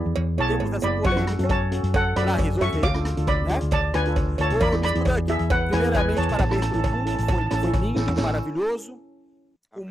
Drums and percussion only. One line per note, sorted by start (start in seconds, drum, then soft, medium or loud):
0.16 cowbell loud
0.38 cowbell medium
0.60 cowbell medium
0.82 cowbell medium
1.05 kick loud
1.05 closed hi-hat medium
1.05 cowbell medium
1.17 cross-stick medium
1.27 cross-stick loud
1.27 closed hi-hat medium
1.39 closed hi-hat medium
1.49 kick loud
1.49 closed hi-hat medium
1.49 cowbell medium
1.72 closed hi-hat loud
1.84 closed hi-hat medium
1.94 kick loud
1.94 closed hi-hat medium
1.94 cowbell loud
2.16 cross-stick medium
2.16 closed hi-hat medium
2.16 cowbell medium
2.28 closed hi-hat medium
2.38 kick loud
2.38 closed hi-hat medium
2.38 cowbell medium
2.61 closed hi-hat medium
2.61 cowbell medium
2.72 closed hi-hat medium
2.83 kick loud
2.83 closed hi-hat medium
2.83 cowbell loud
2.94 cross-stick medium
3.05 cross-stick loud
3.05 closed hi-hat medium
3.17 closed hi-hat medium
3.27 kick loud
3.27 closed hi-hat medium
3.27 cowbell loud
3.49 closed hi-hat medium
3.61 closed hi-hat medium
3.71 kick loud
3.71 closed hi-hat medium
3.71 cowbell loud
3.94 cross-stick medium
3.94 closed hi-hat medium
3.94 cowbell medium
4.05 closed hi-hat medium
4.16 kick loud
4.16 closed hi-hat medium
4.16 cowbell medium
4.38 closed hi-hat medium
4.38 cowbell medium
4.50 closed hi-hat medium
4.61 kick loud
4.61 closed hi-hat medium
4.61 cowbell loud
4.72 cross-stick medium
4.83 cross-stick loud
4.83 closed hi-hat loud
4.95 closed hi-hat medium
5.05 kick loud
5.05 closed hi-hat medium
5.05 cowbell medium
5.28 closed hi-hat loud
5.39 closed hi-hat medium
5.50 kick loud
5.50 closed hi-hat medium
5.50 cowbell loud
5.72 cross-stick loud
5.72 closed hi-hat medium
5.72 cowbell medium
5.84 closed hi-hat medium
5.94 kick loud
5.94 closed hi-hat medium
5.94 cowbell medium
6.17 closed hi-hat medium
6.17 cowbell medium
6.29 closed hi-hat medium
6.39 kick loud
6.39 closed hi-hat medium
6.39 cowbell loud
6.51 cross-stick medium
6.62 cross-stick loud
6.62 closed hi-hat loud
6.73 closed hi-hat medium
6.84 kick medium
6.84 closed hi-hat medium
6.84 cowbell medium
7.06 closed hi-hat medium
7.18 closed hi-hat medium
7.28 kick loud
7.28 closed hi-hat medium
7.28 cowbell loud
7.51 cross-stick medium
7.51 closed hi-hat medium
7.51 cowbell medium
7.63 closed hi-hat medium
7.74 kick loud
7.74 closed hi-hat medium
7.74 cowbell medium
7.96 snare medium
8.07 floor tom loud
8.18 snare loud
8.18 cowbell medium
8.18 crash medium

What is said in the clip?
temos essa polêmica pra resolver, né? Ô, Bispo Duck, primeiramente, parabéns pelo culto, foi, foi lindo, maravilhoso, com Amém.